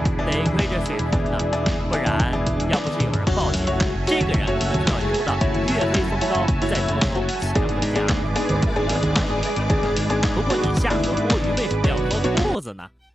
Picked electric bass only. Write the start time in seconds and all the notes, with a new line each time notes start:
0.05 E1
0.19 E1
0.32 E1
0.46 E1
0.59 E1
0.72 E1
0.99 E1
1.12 E1
1.26 E1
1.39 E1
1.53 E1
1.66 E2
1.79 E1
2.06 E1
2.20 E1
2.33 E1
2.46 E1
2.60 E1
3.27 F#1
3.40 F#1
3.54 F#2
3.67 F#1
3.80 C#2
3.94 F#1
4.20 F#1
4.34 F#1
4.47 F#1
4.61 F#1
4.74 F#1
4.88 F#1
5.01 F#1
5.28 F#1
5.41 F#1
5.54 F#1
5.68 F#1
5.81 F#1
5.95 F#2
6.08 F#1
6.35 F#1
6.48 F#1
6.62 F#1
6.75 F#1
6.88 F#1
7.02 F#1
7.15 F#1
7.42 F#1
7.55 G#1
7.69 G#1
7.82 G#2
7.96 G#1
8.09 D2
8.22 G#1
8.49 G#1
8.63 G#1
8.76 G#1
8.89 G#1
9.03 G#1
9.16 G#1
9.29 G#1
9.56 G#1
9.70 G#1
9.83 G#1
9.96 G#1
10.10 G#1
10.23 G#2
10.37 G#1
10.63 G#1
10.77 G#1
10.90 D2
11.04 G#1
11.17 G#2
11.30 G#1
11.44 G#1
11.70 G#1
11.84 B1
11.97 B1
12.11 F#1
12.24 B1
12.38 F#1
12.51 B1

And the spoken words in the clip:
得亏这水浑呐，不然要不是有人报警，这个人可能就要游到月黑风高，再偷偷潜回家了。不过你下河摸鱼为什么要脱裤子呢？